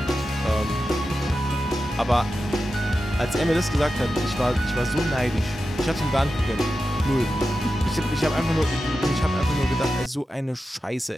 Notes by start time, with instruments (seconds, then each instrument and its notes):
Already playing: clean electric guitar F3 B3 G#4, overdriven electric guitar G#4
0.07 fingered electric bass C#2, overdriven electric guitar F3 B3 C#4, clean electric guitar G#3, lead electric guitar C#5, snare, open hi-hat
0.11 overdriven electric guitar G#4
0.27 fingered electric bass C#2, clean electric guitar B3, overdriven electric guitar C#4 G#4, open hi-hat
0.31 overdriven electric guitar B3
0.48 fingered electric bass C#2, clean electric guitar C#3, overdriven electric guitar F3 B3 C#4 G#4, lead electric guitar C#5, kick, open hi-hat
0.69 fingered electric bass B1, clean electric guitar G#3, open hi-hat
0.89 fingered electric bass C#2, clean electric guitar F3, overdriven electric guitar F3 B3 C#4, snare, open hi-hat
0.93 overdriven electric guitar G#4
1.09 fingered electric bass C#2, clean electric guitar B3, overdriven electric guitar B3 C#4 G#4, open hi-hat
1.21 snare
1.30 fingered electric bass C#2, clean electric guitar G#3, lead electric guitar B4, kick, open hi-hat
1.50 clean electric guitar G#4, open hi-hat
1.70 fingered electric bass C#2, overdriven electric guitar F3 B3 C#4 G#4, clean electric guitar G#3, snare, open hi-hat
1.89 fingered electric bass A#1, clean electric guitar B3, overdriven electric guitar G#4, open hi-hat
1.93 overdriven electric guitar B3 C#4
2.10 fingered electric bass G#1, clean electric guitar G#2, overdriven electric guitar D#3 B3, kick, open hi-hat
2.14 overdriven electric guitar D#4 G#4
2.31 fingered electric bass F#1, clean electric guitar B3, open hi-hat
2.51 fingered electric bass G#1, overdriven electric guitar D#3 B3 D#4, clean electric guitar F#3, snare, open hi-hat
2.55 overdriven electric guitar G#4
2.72 fingered electric bass G#1, clean electric guitar D#4, overdriven electric guitar D#4 G#4, lead electric guitar F#5, open hi-hat
2.76 overdriven electric guitar B3
2.92 fingered electric bass G#1, clean electric guitar B3, lead electric guitar F5, kick, open hi-hat
3.13 clean electric guitar G#4, kick, open hi-hat
3.32 fingered electric bass G#1, overdriven electric guitar D#3 B3 D#4, clean electric guitar B3, snare, open hi-hat
3.37 overdriven electric guitar G#4, lead electric guitar D#5
3.53 fingered electric bass G#1, clean electric guitar D#4, overdriven electric guitar D#4 G#4, open hi-hat
3.57 overdriven electric guitar B3
3.73 fingered electric bass G#1, clean electric guitar G#2, overdriven electric guitar D#3 B3 D#4, kick, open hi-hat
3.77 overdriven electric guitar G#4, lead electric guitar D#5
3.94 fingered electric bass F#1, clean electric guitar B3, open hi-hat
4.15 fingered electric bass G#1, overdriven electric guitar D#3 B3 D#4 G#4, clean electric guitar F#3, snare, open hi-hat
4.35 fingered electric bass G#1, clean electric guitar D#4, overdriven electric guitar D#4 G#4, open hi-hat
4.39 overdriven electric guitar B3
4.56 fingered electric bass G#1, clean electric guitar B3, lead electric guitar F#5, kick, open hi-hat
4.77 clean electric guitar G#4, open hi-hat
4.96 fingered electric bass G#1, overdriven electric guitar D#3 B3 D#4 G#4, clean electric guitar B3, snare, open hi-hat
5.16 fingered electric bass G#1, overdriven electric guitar B3 D#4 G#4, clean electric guitar D#4, open hi-hat
5.37 fingered electric bass G#1, clean electric guitar G#2, overdriven electric guitar D#3 B3 D#4 G#4, kick, open hi-hat
5.58 fingered electric bass F#1, clean electric guitar B3, open hi-hat
5.77 fingered electric bass G#1, overdriven electric guitar D#3 B3 D#4 G#4, clean electric guitar F#3, snare, open hi-hat
5.98 fingered electric bass G#1, overdriven electric guitar B3 D#4 G#4, clean electric guitar D#4, lead electric guitar B4, open hi-hat
6.18 fingered electric bass G#1, clean electric guitar B3, lead electric guitar D#5, kick, open hi-hat
6.39 clean electric guitar G#4, kick, open hi-hat
6.59 fingered electric bass G#1, overdriven electric guitar D#3 B3 D#4 G#4, clean electric guitar B3, lead electric guitar C#5, snare, open hi-hat
6.79 fingered electric bass G#1, overdriven electric guitar B3 D#4 G#4, clean electric guitar D#4, open hi-hat
6.98 fingered electric bass G#1, clean electric guitar G#2, overdriven electric guitar D#3 B3 D#4 G#4, lead electric guitar B4, kick, open hi-hat
7.19 fingered electric bass F#1, clean electric guitar B3, open hi-hat
7.39 fingered electric bass G#1, overdriven electric guitar D#3 B3 D#4 G#4, clean electric guitar F#3, snare, open hi-hat
7.60 fingered electric bass G#1, overdriven electric guitar B3 D#4 G#4, clean electric guitar D#4, open hi-hat
7.80 fingered electric bass G#1, clean electric guitar B3, kick, open hi-hat
8.01 clean electric guitar G#4, open hi-hat
8.21 fingered electric bass G#1, overdriven electric guitar D#3 B3 D#4 G#4, clean electric guitar B3, lead electric guitar C#5, snare, open hi-hat
8.41 fingered electric bass G#1, overdriven electric guitar B3 D#4 G#4, clean electric guitar D#4, open hi-hat
8.61 fingered electric bass B1, clean electric guitar B2, overdriven electric guitar B3 D#4 F#4, lead electric guitar D#5, kick, crash
8.82 fingered electric bass B1, clean electric guitar F#3
9.02 fingered electric bass B1, clean electric guitar F#3, overdriven electric guitar B3 D#4, lead electric guitar C#5, snare, open hi-hat
9.06 overdriven electric guitar F#4
9.23 fingered electric bass F#2, overdriven electric guitar D#4 F#4, kick
9.42 fingered electric bass B1, overdriven electric guitar B3 D#4 F#4, clean electric guitar D#4, lead electric guitar B4, kick, open hi-hat
9.63 fingered electric bass B1, overdriven electric guitar D#4 F#4, clean electric guitar F#4, kick
9.83 fingered electric bass B1, overdriven electric guitar B3 D#4 F#4, clean electric guitar D#4, lead electric guitar B4, snare, open hi-hat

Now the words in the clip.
ähm, aber als er mir das gesagt hat, ich war, ich war so neidisch. Ich habe es ihm gar nicht gegönnt. Null. Ich habe ich hab einfach, nur- ich hab einfach nur gedacht, ey, so eine Scheiße,